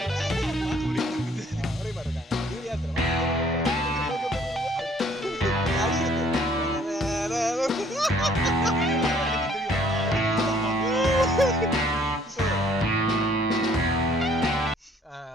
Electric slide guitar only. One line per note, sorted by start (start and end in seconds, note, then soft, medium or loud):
0.10 0.23 B4 loud
0.20 0.29 D5 loud
0.31 0.44 A4 loud
0.43 0.52 D#4 loud
0.54 1.18 D#4 medium
3.66 4.09 A5 medium
4.11 4.32 G5 medium
4.33 4.55 E5 loud
4.56 4.77 G5 medium
4.79 5.00 D5 medium
5.00 5.21 B4 medium
5.23 5.43 A4 medium
5.44 5.66 B4 medium
5.67 5.89 G4 medium
5.89 7.87 E4 medium
8.81 9.25 G5 medium
9.27 9.48 E5 medium
9.50 9.71 G5 medium
9.72 11.02 E5 loud
14.21 14.65 G5 loud
14.67 14.74 E5 medium